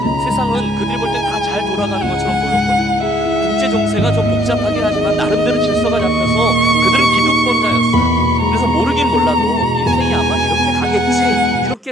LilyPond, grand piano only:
\new Staff \with { instrumentName = "Grand piano" } { \clef bass \time 4/4 \key cis \dorian \tempo 4 = 62 cis,16 gis,16 gis16 e'16 gis'16 e'16 gis16 gis,16 cis,16 gis16 gis,16 e'16 gis'16 e'16 gis16 gis,16 | gis,,16 dis,16 b16 dis'16 gis'16 dis'16 b16 dis,16 dis,16 ais,16 ais16 dis'16 g'16 dis'16 ais16 ais,16 | e,16 b,16 gis16 b16 gis'16 b16 gis16 b,16 e,16 gis16 b,16 b16 gis'16 b16 gis16 b,16 | }